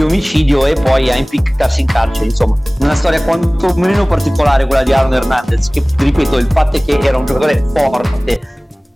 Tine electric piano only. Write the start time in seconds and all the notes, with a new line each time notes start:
Already playing: F#3 A3 B3 E4 G#4
0.76 A3 C#4 E4
1.02 A3 C#4 E4
2.04 A3 C#4 E4
2.81 A3 C#4 E4
3.07 A3 C#4 E4
3.84 A3 C#4 E4
4.20 A3 C#4 E4
4.86 F#3 A3 B3 E4 G#4
5.12 F#3 A3 B3 E4 G#4
6.15 F#3 A3 B3 E4 G#4
6.92 F#3 A3 B3 E4 G#4
7.17 F#3 A3 B3 E4 G#4